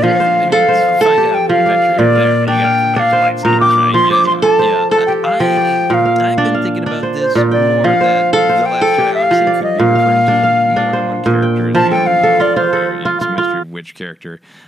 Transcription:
Already playing: kora D4 C5 D5
0.03 kora F3, flute F5
0.20 kora C5
0.52 kora A4, flute F5
0.68 kora C5
1.01 kora A4, flute A5
1.18 kora G4
1.34 flute G5
1.49 kora F3, flute F5
1.66 kora D5
1.98 kora A#2, flute D5
2.15 kora F5
2.48 kora D4 D5, flute G5
2.64 kora F5
2.95 kora D4 D5, flute G5
2.99 flute F5
3.13 kora C5
3.44 kora A#2, flute A#5
3.60 kora G5, flute D6
3.94 kora F3, flute C6
4.10 kora C5, flute D6
4.27 flute C6
4.42 kora A4, flute A5
4.59 kora C5
4.91 kora A4, flute A5
5.07 kora G4, flute G5
5.24 flute F5
5.40 kora F3, flute G5
5.57 kora D5
5.90 kora A#2, flute G5
5.94 flute F5
6.05 kora F5
6.38 kora D4 D5
6.54 kora F5
6.86 kora D4 D5
7.03 kora C5
7.20 flute C5
7.35 kora A#2, flute D5
7.51 flute D5, kora G5
7.84 kora F3, flute F5
8.01 kora C5
8.33 kora A4, flute F5
8.49 kora C5
8.66 flute G5
8.82 kora A4
8.98 kora G4
9.14 flute F5
9.31 kora F3
9.47 kora D5
9.63 flute D#5
9.79 kora A#2, flute F5
9.95 kora F5
10.28 kora D4 D5
10.43 kora F5
10.76 kora D4 D5
10.93 kora C5
11.26 kora A#2
11.42 kora G5
11.75 kora F3 C5, flute A5
11.91 kora A4, flute G5
12.06 flute F5
12.23 kora A4
12.40 kora F4, flute D5
12.56 kora F4, flute C5
12.73 kora A4
13.05 kora F4
13.21 kora F4
13.38 kora F4

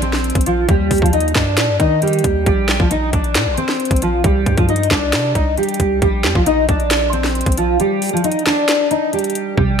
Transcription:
Already playing: 808-style bass A#1
0.02 steel-string acoustic guitar C4 C5, closed hi-hat
0.13 snare
0.24 closed hi-hat
0.30 closed hi-hat
0.35 808-style bass A#1, kick, closed hi-hat
0.41 closed hi-hat
0.46 steel-string acoustic guitar F3 F4, closed hi-hat
0.69 808-style bass D#2, steel-string acoustic guitar G3 G4, kick, closed hi-hat
0.91 808-style bass D#2, kick, closed hi-hat, open hi-hat
0.98 steel-string acoustic guitar F4, kick, closed hi-hat
1.03 steel-string acoustic guitar F3, closed hi-hat
1.13 steel-string acoustic guitar D#4 D#5, closed hi-hat
1.20 closed hi-hat
1.28 closed hi-hat
1.35 808-style bass G2, steel-string acoustic guitar D4 D5, kick, snare, clap
1.58 808-style bass A#2, snare, clap, closed hi-hat
1.69 808-style bass G2
1.80 808-style bass D#3, steel-string acoustic guitar D#4 D#5, kick, closed hi-hat
2.02 steel-string acoustic guitar G3 G4, closed hi-hat
2.08 closed hi-hat
2.13 closed hi-hat
2.19 closed hi-hat
2.24 808-style bass D#2, kick, closed hi-hat
2.46 808-style bass A#1, steel-string acoustic guitar G3 G4, kick, closed hi-hat
2.69 snare, clap
2.80 808-style bass A#1, steel-string acoustic guitar F3 F4, kick
2.91 steel-string acoustic guitar D#4 D#5, closed hi-hat
3.13 808-style bass A#1, steel-string acoustic guitar D4 D5, kick, closed hi-hat
3.24 closed hi-hat
3.35 808-style bass A#2, snare, clap, closed hi-hat
3.46 808-style bass A#1
3.57 steel-string acoustic guitar C4 C5, closed hi-hat
3.69 snare
3.80 closed hi-hat
3.85 closed hi-hat
3.91 808-style bass A#1, kick, closed hi-hat
3.96 closed hi-hat
4.02 steel-string acoustic guitar F3 F4, closed hi-hat
4.24 808-style bass C2, steel-string acoustic guitar G3 G4, kick, closed hi-hat
4.46 808-style bass G2, kick, closed hi-hat
4.57 steel-string acoustic guitar F3 F4, kick, closed hi-hat
4.69 steel-string acoustic guitar D#4 D#5, closed hi-hat
4.76 closed hi-hat
4.83 closed hi-hat
4.91 808-style bass C2, steel-string acoustic guitar D4 D5, kick, snare, clap
5.13 808-style bass C3, snare, clap, closed hi-hat
5.35 808-style bass C2, steel-string acoustic guitar D#4 D#5, kick, closed hi-hat
5.57 steel-string acoustic guitar G3 G4, closed hi-hat
5.63 closed hi-hat
5.69 closed hi-hat
5.74 closed hi-hat
5.80 808-style bass C2, kick, closed hi-hat
6.02 808-style bass A#1, steel-string acoustic guitar G3 G4, kick, closed hi-hat
6.24 808-style bass F2, snare, clap
6.35 808-style bass A#1, steel-string acoustic guitar F3 F4, kick
6.46 steel-string acoustic guitar D#4 D#5, closed hi-hat
6.69 808-style bass A#1, steel-string acoustic guitar D4 D5, kick, closed hi-hat
6.80 closed hi-hat
6.91 snare, clap, closed hi-hat
7.13 steel-string acoustic guitar C4 C5, closed hi-hat
7.24 snare
7.35 closed hi-hat
7.41 closed hi-hat
7.46 808-style bass A#1, kick, closed hi-hat
7.52 closed hi-hat
7.57 steel-string acoustic guitar F3 F4, closed hi-hat
7.80 steel-string acoustic guitar G3 G4, closed hi-hat
8.02 closed hi-hat, open hi-hat
8.09 steel-string acoustic guitar F4, closed hi-hat
8.14 steel-string acoustic guitar F3, closed hi-hat
8.24 steel-string acoustic guitar D#4 D#5, closed hi-hat
8.32 closed hi-hat
8.39 closed hi-hat
8.46 steel-string acoustic guitar D4 D5, snare, clap
8.69 snare, clap, closed hi-hat
8.91 steel-string acoustic guitar D#4 D#5, closed hi-hat
9.13 steel-string acoustic guitar G3 G4, closed hi-hat
9.19 closed hi-hat
9.24 closed hi-hat
9.30 closed hi-hat
9.35 closed hi-hat
9.57 808-style bass A#1, synth pluck C3, steel-string acoustic guitar G3 G4, kick

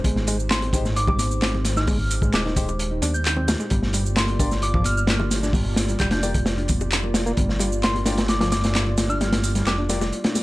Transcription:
Already playing: analog synth pad G#3 D#4 G4 C5
0.04 detuned saw bass G#1, reed electric piano G#3, kick, closed hi-hat, high conga, shaker
0.16 snare
0.27 reed electric piano G#3, closed hi-hat, open hi-hat, high bongo, shaker
0.39 shaker
0.50 reed electric piano C4, synth bell C6, snare, clap, closed hi-hat, shaker
0.62 closed hi-hat, high bongo, high conga
0.73 grand piano G#3 D#4 G4 C5, reed electric piano D#4, kick, closed hi-hat, open hi-hat, shaker
0.85 snare, shaker
0.96 synth bell D6, closed hi-hat, shaker
1.07 reed electric piano G3, synth bell D6, kick, high bongo
1.19 synth bell D6, closed hi-hat, open hi-hat, high conga, shaker
1.31 shaker
1.42 reed electric piano C4, snare, clap, closed hi-hat, high bongo, shaker
1.54 low conga
1.65 snare, closed hi-hat, open hi-hat, shaker
1.76 reed electric piano D#4, synth bell F6, snare, shaker
1.87 reed electric piano G#3, kick, open hi-hat, high bongo, high conga, shaker
2.11 closed hi-hat, open hi-hat, shaker
2.22 reed electric piano G#3, kick, high bongo, shaker
2.33 detuned saw bass D#1, reed electric piano G#3, synth bell D6, snare, clap, closed hi-hat, shaker
2.45 reed electric piano D#4, snare, high conga
2.56 reed electric piano G#3, grand piano G#3 D#4 G4 C5, kick, closed hi-hat, open hi-hat, shaker
2.68 high bongo, shaker
2.79 closed hi-hat, shaker
2.91 reed electric piano D#4
3.02 detuned saw bass D#2, reed electric piano D4, closed hi-hat, open hi-hat, high bongo, high conga, shaker
3.14 synth bell G6, shaker
3.25 synth bell G6, clap, closed hi-hat, shaker
3.37 reed electric piano C4, low conga
3.48 snare, closed hi-hat, open hi-hat, high bongo, shaker
3.60 reed electric piano G#3, shaker
3.70 detuned saw bass G1, reed electric piano G3, analog synth pad A#3 F4 D5, kick, closed hi-hat, high conga, shaker
3.83 snare
3.93 reed electric piano G3, closed hi-hat, open hi-hat, high bongo, shaker
4.06 shaker
4.16 reed electric piano A#3, synth bell C6, snare, clap, closed hi-hat, shaker
4.28 closed hi-hat, high conga
4.39 grand piano A#3 F4 G4 D5, reed electric piano D4, kick, closed hi-hat, open hi-hat, high bongo, shaker
4.52 snare, shaker
4.62 synth bell D6, closed hi-hat, shaker
4.74 reed electric piano F3, synth bell D6, kick, high bongo
4.84 synth bell F6, closed hi-hat, open hi-hat, high conga, shaker
4.97 synth bell F6, shaker
5.07 reed electric piano A#3, snare, clap, closed hi-hat, shaker
5.20 high bongo, low conga
5.31 snare, closed hi-hat, open hi-hat, shaker
5.43 reed electric piano D4, snare, shaker
5.53 reed electric piano G3, kick, open hi-hat, high bongo, high conga, shaker
5.76 snare, closed hi-hat, open hi-hat, shaker
5.88 reed electric piano G3, closed hi-hat, shaker
5.99 detuned saw bass F1, reed electric piano G3, synth bell G6, kick, clap, closed hi-hat, high bongo, shaker
6.11 reed electric piano D4, synth bell G6, snare, closed hi-hat, high conga
6.23 reed electric piano G3, grand piano A#3 F4 G4 D5, closed hi-hat, open hi-hat, shaker
6.34 kick, closed hi-hat, high bongo, shaker
6.46 snare, closed hi-hat, shaker
6.58 reed electric piano D4, closed hi-hat
6.68 reed electric piano G3, kick, closed hi-hat, open hi-hat, high conga, shaker
6.81 high bongo, shaker
6.91 clap, closed hi-hat, shaker
7.03 reed electric piano A#3, low conga
7.14 snare, closed hi-hat, open hi-hat, high bongo, shaker
7.26 reed electric piano A#3, shaker
7.37 detuned saw bass G1, reed electric piano G3, kick, closed hi-hat, high conga, shaker
7.49 snare
7.59 reed electric piano G3, closed hi-hat, open hi-hat, high bongo, shaker
7.72 shaker
7.83 reed electric piano A#3, synth bell C6, snare, clap, closed hi-hat, shaker
7.95 closed hi-hat, high bongo, high conga
8.06 grand piano A#3 F4 G4 D5, reed electric piano D4, snare, closed hi-hat, open hi-hat, shaker
8.18 snare, closed hi-hat, shaker
8.28 synth bell D6, snare, closed hi-hat, shaker
8.41 reed electric piano F3, synth bell D6, snare, closed hi-hat, high bongo
8.52 synth bell D6, snare, closed hi-hat, open hi-hat, high conga, shaker
8.64 snare, closed hi-hat, shaker
8.75 reed electric piano A#3, snare, clap, closed hi-hat, high bongo, shaker
8.87 low conga
8.98 snare, closed hi-hat, open hi-hat, shaker
9.10 reed electric piano D4, synth bell F6, shaker
9.21 reed electric piano G3, snare, closed hi-hat, high bongo, high conga, shaker
9.33 snare, closed hi-hat, open hi-hat
9.44 open hi-hat, shaker
9.55 reed electric piano G3, snare, closed hi-hat, high bongo, shaker
9.67 detuned saw bass F1, reed electric piano G3, synth bell D6, snare, clap, closed hi-hat, shaker
9.78 reed electric piano D4, high conga
9.89 reed electric piano G3, grand piano A#3 F4 G4 D5, snare, closed hi-hat, open hi-hat, shaker
10.01 snare, high bongo, shaker
10.13 closed hi-hat, shaker
10.24 reed electric piano D4, snare, closed hi-hat
10.35 reed electric piano G3, snare, open hi-hat, high bongo, high conga, shaker

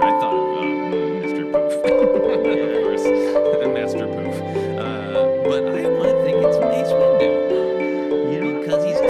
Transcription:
0.02 string section F#3 D4 A4, music box D4 A5
0.32 music box F#4
0.62 music box D4
0.92 music box A4
1.23 music box D4
1.54 music box D5
1.84 string section G3 D4 A4, music box D4 B4
1.91 music box C5
1.99 music box B4
2.14 music box G4
2.24 music box A4
2.44 music box D4 A4
2.75 music box A4
2.85 music box G4
3.05 music box D4 B4
3.35 music box D5
3.46 music box A4
3.65 string section G2 E3 C4 G4, music box C4 G4
3.95 music box E4
4.25 music box C4
4.55 music box G4
4.86 music box C4
5.15 music box C5
5.44 string section E3 A4, music box C4 A4
5.74 music box E4
5.85 music box B4
6.04 music box C4 C5
6.33 music box A4
6.44 music box D5
6.62 music box C4 E5
6.91 music box C5
7.01 music box C5
7.20 string section F#3 D4, music box D4 A4
7.50 music box F#4
7.80 music box D4
8.11 music box A4
8.42 music box D4
8.72 music box D5
8.96 music box C5
9.02 string section G3 B4, music box D4 B4

